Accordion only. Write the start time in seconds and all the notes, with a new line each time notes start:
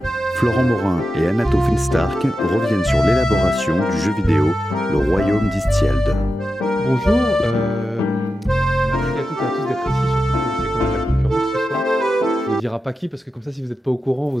0.03 C5
0.75 A4
0.97 G4
1.43 F4
1.90 G4
2.15 A4
2.38 C5
2.63 D5
2.87 E5
3.57 C5
3.79 A#4
4.27 A4
4.74 A#4
4.98 C5
5.19 E5
5.68 D5
6.39 C5
6.61 A#4
7.06 D5
8.49 C5
8.92 A#4
9.16 A4
9.36 G4
9.64 F4
9.84 A4
11.30 A4
11.54 C5
11.68 C5
11.83 C5
12.00 B4
12.21 A4
12.46 G4